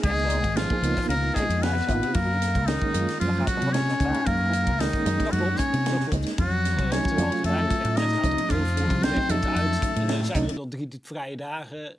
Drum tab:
RD |x-xxx-xxx-xxx-xx|x-xxx-xxx-xxx-xx|x-xxx-xxx-xxx-xx|x-xxx-xxx-xxx-xx|
HH |--p---p---p---p-|--p---p---p---p-|--p---p---p---p-|--p---p---p---p-|
SD |----o--o----oo--|--o-o--o----oo--|----o-------oo-o|--o-o-------oo--|
BD |o--o-o-o--o---o-|o--o-o----o---o-|o--o-o-o--o---o-|o--o-o----o---o-|

RD |x-xxx-xxx-xxx-xx|
HH |--p---p---p---p-|
SD |----o-------oo--|
BD |o--o-o-o--o---o-|